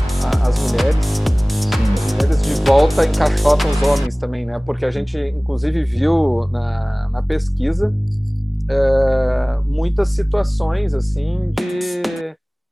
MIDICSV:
0, 0, Header, 1, 3, 480
1, 0, Start_track
1, 0, Key_signature, 5, "minor"
1, 0, Tempo, 468750
1, 334, Time_signature, 4, 2, 24, 8
1, 12503, End_track
2, 0, Start_track
2, 0, Title_t, "Analog synth bass"
2, 0, Program_c, 0, 38
2, 0, Note_on_c, 0, 30, 89
2, 310, Note_off_c, 0, 30, 0
2, 333, Note_on_c, 0, 32, 90
2, 4150, Note_off_c, 0, 32, 0
2, 4173, Note_on_c, 0, 35, 81
2, 6069, Note_off_c, 0, 35, 0
2, 6094, Note_on_c, 0, 30, 84
2, 7990, Note_off_c, 0, 30, 0
2, 8013, Note_on_c, 0, 32, 86
2, 11829, Note_off_c, 0, 32, 0
2, 12503, End_track
3, 0, Start_track
3, 0, Title_t, "Drums"
3, 94, Note_on_c, 9, 46, 91
3, 94, Note_on_c, 9, 51, 82
3, 197, Note_off_c, 9, 46, 0
3, 197, Note_off_c, 9, 51, 0
3, 214, Note_on_c, 9, 42, 41
3, 218, Note_on_c, 9, 82, 74
3, 317, Note_off_c, 9, 42, 0
3, 320, Note_off_c, 9, 82, 0
3, 334, Note_on_c, 9, 36, 115
3, 334, Note_on_c, 9, 42, 72
3, 334, Note_on_c, 9, 51, 59
3, 337, Note_on_c, 9, 82, 61
3, 436, Note_off_c, 9, 36, 0
3, 436, Note_off_c, 9, 42, 0
3, 436, Note_off_c, 9, 51, 0
3, 440, Note_off_c, 9, 82, 0
3, 454, Note_on_c, 9, 42, 42
3, 457, Note_on_c, 9, 82, 37
3, 556, Note_off_c, 9, 42, 0
3, 560, Note_off_c, 9, 82, 0
3, 574, Note_on_c, 9, 46, 105
3, 574, Note_on_c, 9, 51, 83
3, 676, Note_off_c, 9, 46, 0
3, 676, Note_off_c, 9, 51, 0
3, 694, Note_on_c, 9, 42, 41
3, 697, Note_on_c, 9, 82, 70
3, 796, Note_off_c, 9, 42, 0
3, 799, Note_off_c, 9, 82, 0
3, 814, Note_on_c, 9, 36, 113
3, 814, Note_on_c, 9, 39, 115
3, 814, Note_on_c, 9, 42, 69
3, 814, Note_on_c, 9, 51, 59
3, 817, Note_on_c, 9, 82, 60
3, 916, Note_off_c, 9, 36, 0
3, 916, Note_off_c, 9, 39, 0
3, 916, Note_off_c, 9, 42, 0
3, 916, Note_off_c, 9, 51, 0
3, 920, Note_off_c, 9, 82, 0
3, 934, Note_on_c, 9, 42, 41
3, 937, Note_on_c, 9, 82, 35
3, 1036, Note_off_c, 9, 42, 0
3, 1039, Note_off_c, 9, 82, 0
3, 1053, Note_on_c, 9, 46, 90
3, 1053, Note_on_c, 9, 51, 82
3, 1156, Note_off_c, 9, 46, 0
3, 1156, Note_off_c, 9, 51, 0
3, 1174, Note_on_c, 9, 42, 41
3, 1177, Note_on_c, 9, 82, 73
3, 1276, Note_off_c, 9, 42, 0
3, 1279, Note_off_c, 9, 82, 0
3, 1293, Note_on_c, 9, 42, 70
3, 1293, Note_on_c, 9, 51, 57
3, 1294, Note_on_c, 9, 36, 117
3, 1297, Note_on_c, 9, 82, 58
3, 1396, Note_off_c, 9, 36, 0
3, 1396, Note_off_c, 9, 42, 0
3, 1396, Note_off_c, 9, 51, 0
3, 1399, Note_off_c, 9, 82, 0
3, 1413, Note_on_c, 9, 42, 42
3, 1417, Note_on_c, 9, 82, 37
3, 1516, Note_off_c, 9, 42, 0
3, 1519, Note_off_c, 9, 82, 0
3, 1533, Note_on_c, 9, 46, 103
3, 1533, Note_on_c, 9, 51, 80
3, 1635, Note_off_c, 9, 46, 0
3, 1635, Note_off_c, 9, 51, 0
3, 1653, Note_on_c, 9, 42, 41
3, 1657, Note_on_c, 9, 82, 71
3, 1756, Note_off_c, 9, 42, 0
3, 1759, Note_off_c, 9, 82, 0
3, 1773, Note_on_c, 9, 36, 117
3, 1773, Note_on_c, 9, 39, 123
3, 1773, Note_on_c, 9, 42, 72
3, 1773, Note_on_c, 9, 51, 60
3, 1776, Note_on_c, 9, 82, 60
3, 1875, Note_off_c, 9, 42, 0
3, 1875, Note_off_c, 9, 51, 0
3, 1876, Note_off_c, 9, 36, 0
3, 1876, Note_off_c, 9, 39, 0
3, 1879, Note_off_c, 9, 82, 0
3, 1893, Note_on_c, 9, 42, 40
3, 1897, Note_on_c, 9, 82, 35
3, 1996, Note_off_c, 9, 42, 0
3, 1999, Note_off_c, 9, 82, 0
3, 2013, Note_on_c, 9, 46, 90
3, 2013, Note_on_c, 9, 51, 80
3, 2116, Note_off_c, 9, 46, 0
3, 2116, Note_off_c, 9, 51, 0
3, 2133, Note_on_c, 9, 42, 42
3, 2137, Note_on_c, 9, 82, 73
3, 2235, Note_off_c, 9, 42, 0
3, 2239, Note_off_c, 9, 82, 0
3, 2253, Note_on_c, 9, 36, 118
3, 2254, Note_on_c, 9, 42, 74
3, 2254, Note_on_c, 9, 51, 57
3, 2257, Note_on_c, 9, 82, 61
3, 2356, Note_off_c, 9, 36, 0
3, 2356, Note_off_c, 9, 42, 0
3, 2356, Note_off_c, 9, 51, 0
3, 2360, Note_off_c, 9, 82, 0
3, 2374, Note_on_c, 9, 42, 42
3, 2377, Note_on_c, 9, 82, 35
3, 2476, Note_off_c, 9, 42, 0
3, 2480, Note_off_c, 9, 82, 0
3, 2494, Note_on_c, 9, 46, 105
3, 2494, Note_on_c, 9, 51, 81
3, 2596, Note_off_c, 9, 46, 0
3, 2596, Note_off_c, 9, 51, 0
3, 2614, Note_on_c, 9, 42, 42
3, 2617, Note_on_c, 9, 82, 70
3, 2716, Note_off_c, 9, 42, 0
3, 2720, Note_off_c, 9, 82, 0
3, 2733, Note_on_c, 9, 36, 118
3, 2734, Note_on_c, 9, 39, 121
3, 2734, Note_on_c, 9, 42, 71
3, 2734, Note_on_c, 9, 51, 57
3, 2737, Note_on_c, 9, 82, 60
3, 2836, Note_off_c, 9, 36, 0
3, 2836, Note_off_c, 9, 42, 0
3, 2836, Note_off_c, 9, 51, 0
3, 2837, Note_off_c, 9, 39, 0
3, 2840, Note_off_c, 9, 82, 0
3, 2854, Note_on_c, 9, 39, 37
3, 2854, Note_on_c, 9, 42, 43
3, 2857, Note_on_c, 9, 82, 35
3, 2956, Note_off_c, 9, 42, 0
3, 2957, Note_off_c, 9, 39, 0
3, 2960, Note_off_c, 9, 82, 0
3, 2974, Note_on_c, 9, 46, 93
3, 2974, Note_on_c, 9, 51, 80
3, 3076, Note_off_c, 9, 46, 0
3, 3076, Note_off_c, 9, 51, 0
3, 3094, Note_on_c, 9, 42, 42
3, 3097, Note_on_c, 9, 82, 69
3, 3196, Note_off_c, 9, 42, 0
3, 3200, Note_off_c, 9, 82, 0
3, 3214, Note_on_c, 9, 42, 70
3, 3214, Note_on_c, 9, 51, 55
3, 3217, Note_on_c, 9, 82, 60
3, 3316, Note_off_c, 9, 42, 0
3, 3316, Note_off_c, 9, 51, 0
3, 3320, Note_off_c, 9, 82, 0
3, 3334, Note_on_c, 9, 42, 44
3, 3337, Note_on_c, 9, 82, 35
3, 3436, Note_off_c, 9, 42, 0
3, 3440, Note_off_c, 9, 82, 0
3, 3454, Note_on_c, 9, 46, 103
3, 3454, Note_on_c, 9, 51, 80
3, 3556, Note_off_c, 9, 46, 0
3, 3556, Note_off_c, 9, 51, 0
3, 3574, Note_on_c, 9, 42, 42
3, 3577, Note_on_c, 9, 82, 72
3, 3676, Note_off_c, 9, 42, 0
3, 3680, Note_off_c, 9, 82, 0
3, 3694, Note_on_c, 9, 39, 127
3, 3694, Note_on_c, 9, 42, 72
3, 3694, Note_on_c, 9, 51, 58
3, 3697, Note_on_c, 9, 82, 60
3, 3796, Note_off_c, 9, 39, 0
3, 3796, Note_off_c, 9, 42, 0
3, 3796, Note_off_c, 9, 51, 0
3, 3800, Note_off_c, 9, 82, 0
3, 3814, Note_on_c, 9, 42, 43
3, 3817, Note_on_c, 9, 82, 35
3, 3916, Note_off_c, 9, 42, 0
3, 3920, Note_off_c, 9, 82, 0
3, 3934, Note_on_c, 9, 46, 89
3, 3934, Note_on_c, 9, 51, 79
3, 4036, Note_off_c, 9, 46, 0
3, 4036, Note_off_c, 9, 51, 0
3, 4054, Note_on_c, 9, 42, 43
3, 4057, Note_on_c, 9, 82, 71
3, 4156, Note_off_c, 9, 42, 0
3, 4159, Note_off_c, 9, 82, 0
3, 4174, Note_on_c, 9, 49, 76
3, 4276, Note_off_c, 9, 49, 0
3, 11853, Note_on_c, 9, 36, 112
3, 11854, Note_on_c, 9, 38, 47
3, 11854, Note_on_c, 9, 42, 91
3, 11956, Note_off_c, 9, 36, 0
3, 11956, Note_off_c, 9, 38, 0
3, 11956, Note_off_c, 9, 42, 0
3, 11973, Note_on_c, 9, 42, 35
3, 12076, Note_off_c, 9, 42, 0
3, 12093, Note_on_c, 9, 46, 100
3, 12196, Note_off_c, 9, 46, 0
3, 12214, Note_on_c, 9, 42, 39
3, 12316, Note_off_c, 9, 42, 0
3, 12333, Note_on_c, 9, 36, 110
3, 12334, Note_on_c, 9, 38, 48
3, 12334, Note_on_c, 9, 42, 92
3, 12436, Note_off_c, 9, 36, 0
3, 12436, Note_off_c, 9, 38, 0
3, 12436, Note_off_c, 9, 42, 0
3, 12453, Note_on_c, 9, 42, 38
3, 12503, Note_off_c, 9, 42, 0
3, 12503, End_track
0, 0, End_of_file